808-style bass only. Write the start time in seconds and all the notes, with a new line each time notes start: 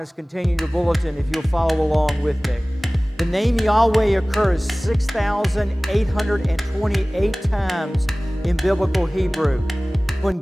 0.44 C2
0.84 C2
1.19 G1
1.59 C2
2.09 C2
2.44 C2
2.84 C2
3.20 G1
3.59 C2
4.09 C2
4.44 C2
4.84 C2
5.20 G1
5.59 C2
6.09 C2
6.44 C2
6.84 C2
7.19 G1
7.59 C2
8.09 G1
8.45 C2
8.84 C2
9.20 G1
9.59 C2
10.09 C2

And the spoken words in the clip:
is contained in your bulletin if you'll follow along with me. The name Yahweh occurs 6,828 times in biblical Hebrew. When